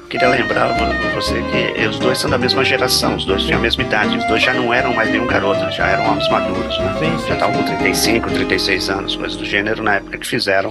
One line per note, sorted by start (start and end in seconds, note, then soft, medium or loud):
0.16 0.38 F5 loud
0.24 0.65 F1 medium
0.24 0.43 F3 medium
0.24 0.43 C4 medium
0.24 0.43 D#4 medium
0.24 0.43 G#4 medium
0.40 0.63 D#5 medium
0.51 0.61 F3 medium
0.51 0.61 C4 medium
0.51 0.61 D#4 medium
0.51 0.61 G#4 medium
0.65 0.92 F5 medium
0.74 1.15 C2 medium
0.74 0.93 F3 medium
0.74 0.94 C4 medium
0.74 0.94 D#4 medium
0.74 0.94 G#4 medium
0.90 1.17 D#5 medium
1.01 1.11 F3 medium
1.01 1.11 C4 medium
1.01 1.11 D#4 medium
1.01 1.12 G#4 medium
1.15 1.29 C5 medium
1.25 1.66 D#2 medium
1.25 1.44 D#3 medium
1.25 1.44 G#3 medium
1.25 1.44 C#4 medium
1.25 1.45 D#4 medium
1.25 1.45 G#4 medium
1.25 1.40 C#5 medium
1.41 1.69 C5 medium
1.52 1.61 D#3 medium
1.52 1.61 G#3 medium
1.52 1.62 C#4 medium
1.52 1.62 D#4 medium
1.52 1.62 G#4 medium
1.67 1.80 A#4 medium
1.77 2.17 A#1 medium
1.77 1.94 D#3 medium
1.77 1.94 G#3 medium
1.77 1.95 C#4 medium
1.77 1.95 D#4 medium
1.77 1.95 G#4 medium
1.77 2.16 G#4 medium
2.00 2.11 D#3 medium
2.00 2.11 G#3 medium
2.00 2.11 C#4 medium
2.00 2.12 D#4 loud
2.00 2.12 G#4 medium
2.00 2.27 C5 medium
2.27 2.67 G2 medium
2.27 2.44 D3 medium
2.27 2.45 F3 medium
2.27 2.45 B3 medium
2.27 2.45 D4 medium
2.27 2.45 G4 medium
2.27 2.32 B4 loud
2.41 2.87 G4 medium
2.52 2.62 D3 medium
2.52 2.62 F3 medium
2.52 2.62 B3 medium
2.52 2.62 D4 medium
2.52 2.63 G4 medium
2.77 3.17 D2 medium
2.77 2.95 D3 medium
2.77 2.95 F3 medium
2.77 2.95 B3 medium
2.77 2.95 D4 medium
2.77 2.96 G4 medium
3.02 3.12 D3 medium
3.02 3.12 F3 medium
3.02 3.12 B3 medium
3.02 3.12 D4 medium
3.02 3.13 G4 medium
3.27 3.67 C2 medium
3.27 3.45 C3 medium
3.27 3.46 G3 medium
3.27 3.46 A#3 medium
3.27 3.46 E4 medium
3.27 3.46 G4 medium
3.52 3.62 C3 medium
3.52 3.62 G3 medium
3.52 3.62 A#3 medium
3.52 3.62 E4 medium
3.52 3.62 G4 medium
3.77 4.17 G1 medium
3.77 3.95 C3 medium
3.77 3.96 G3 medium
3.77 3.96 A#3 medium
3.77 3.96 E4 medium
3.77 3.96 G4 medium
4.03 4.12 C3 medium
4.03 4.13 G3 medium
4.03 4.13 A#3 medium
4.03 4.13 E4 medium
4.03 4.13 G4 medium
4.17 4.40 F5 loud
4.27 4.67 F2 medium
4.27 4.45 F3 medium
4.27 4.46 C4 medium
4.27 4.46 D#4 medium
4.27 4.46 G#4 medium
4.42 4.65 D#5 medium
4.53 4.63 F3 medium
4.53 4.63 C4 medium
4.53 4.63 D#4 medium
4.53 4.63 G#4 medium
4.68 4.94 F5 medium
4.77 5.17 C2 medium
4.77 4.96 F3 medium
4.77 4.96 C4 medium
4.77 4.96 D#4 medium
4.77 4.96 G#4 medium
4.93 5.18 D#5 medium
5.03 5.13 F3 medium
5.03 5.13 C4 medium
5.03 5.14 D#4 medium
5.03 5.14 G#4 medium
5.17 5.30 C5 medium
5.27 5.68 G2 medium
5.27 5.46 D3 medium
5.27 5.47 F3 medium
5.27 5.47 B3 medium
5.27 5.47 D4 medium
5.27 5.47 G4 medium
5.27 5.44 D5 medium
5.43 5.69 E5 medium
5.53 5.63 D3 medium
5.53 5.63 F3 medium
5.53 5.64 B3 medium
5.53 5.64 D4 medium
5.53 5.64 G4 medium
5.68 5.79 D5 medium
5.78 6.18 D2 medium
5.78 5.96 D3 medium
5.78 5.97 F3 medium
5.78 5.97 B3 medium
5.78 5.97 D4 medium
5.78 5.97 G4 medium
5.78 6.15 F5 loud
6.04 6.14 D3 medium
6.04 6.14 F3 medium
6.04 6.14 B3 medium
6.04 6.14 D4 medium
6.04 6.14 G4 medium
6.19 6.46 E5 loud
6.28 6.68 C2 medium
6.28 6.47 C3 medium
6.28 6.47 G3 medium
6.28 6.47 A#3 medium
6.28 6.48 E4 medium
6.28 6.48 G4 medium
6.45 6.70 C#5 medium
6.54 6.64 C3 medium
6.54 6.64 G3 medium
6.54 6.64 A#3 medium
6.54 6.64 E4 medium
6.54 6.64 G4 medium
6.69 6.93 E5 medium
6.78 7.19 G1 medium
6.78 6.97 C3 medium
6.78 6.97 G3 medium
6.78 6.97 A#3 medium
6.78 6.97 E4 medium
6.78 6.97 G4 medium
6.95 7.20 C#5 medium
7.03 7.14 C3 medium
7.03 7.14 G3 medium
7.03 7.14 A#3 medium
7.03 7.14 E4 medium
7.03 7.14 G4 loud
7.19 7.32 C5 medium
7.28 7.69 F2 medium
7.28 7.46 F3 medium
7.28 7.47 C4 medium
7.28 7.47 D#4 medium
7.28 7.47 G#4 medium
7.28 8.05 F5 medium
7.53 7.64 F3 medium
7.53 7.64 C4 medium
7.53 7.64 D#4 medium
7.53 7.64 G#4 medium
7.53 7.58 C5 medium
7.68 7.79 A#4 medium
7.78 8.19 C2 medium
7.78 7.97 F3 medium
7.78 7.97 C4 medium
7.78 7.97 D#4 medium
7.78 7.93 G#4 medium
7.78 7.97 G#4 medium
7.93 8.05 G4 medium
8.03 8.13 F3 medium
8.03 8.14 C4 medium
8.03 8.14 D#4 medium
8.03 8.27 F4 medium
8.03 8.14 G#4 medium
8.28 10.24 F1 medium
8.28 10.24 F3 medium
8.28 10.24 C4 medium
8.28 10.24 D#4 medium
8.28 10.24 G#4 medium